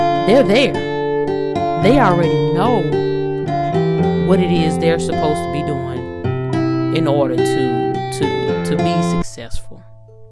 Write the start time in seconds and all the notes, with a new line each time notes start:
Already playing: D3 D4 F4
0.15 D4
0.45 F4
0.74 A4
1.27 G4
1.55 F4
1.82 D3
2.10 A4
2.23 A#4
2.65 A4
2.92 G4
3.46 D3 F4
3.72 E3 G4
3.98 F2
4.03 G4
4.55 C4
5.12 F4
5.96 A4
6.24 C3
6.53 E4
7.38 G4
7.94 G4
8.22 A4
8.48 F2 F3 C4
8.79 F4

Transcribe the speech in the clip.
they're there. They already know what it is they're supposed to be doing in order to to to be successful